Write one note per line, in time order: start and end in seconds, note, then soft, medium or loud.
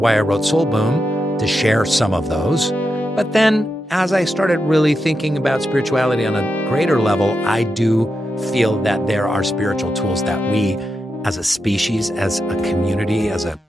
0.07 3.70 D3 medium
0.07 1.99 G3 medium
0.07 2.02 B3 medium
0.07 1.56 D4 loud
1.54 2.02 C4 medium
2.02 3.66 G3 medium
2.02 3.66 B3 medium
2.02 3.50 B3 loud
3.48 3.79 D4 medium
3.96 7.73 D#3 medium
3.96 4.88 G3 medium
3.96 4.87 C4 medium
3.96 4.95 F4 loud
4.91 5.86 G3 medium
4.91 5.85 C4 medium
4.91 5.40 G4 medium
5.43 5.91 G#4 loud
5.87 7.74 G3 medium
5.87 7.73 C4 medium
5.87 6.83 G4 loud
6.82 7.76 F4 loud
7.77 11.28 C3 medium
7.77 9.63 G3 medium
7.77 9.62 C4 medium
7.77 9.20 D#4 loud
9.19 9.68 D4 loud
9.66 11.28 G3 medium
9.66 10.92 C4 loud
9.66 11.28 C4 medium
11.09 11.40 D#4 medium
11.56 13.49 F2 medium
11.56 13.49 G#3 medium
11.56 13.49 C4 medium
11.56 13.03 F4 loud
13.07 13.49 G#4 loud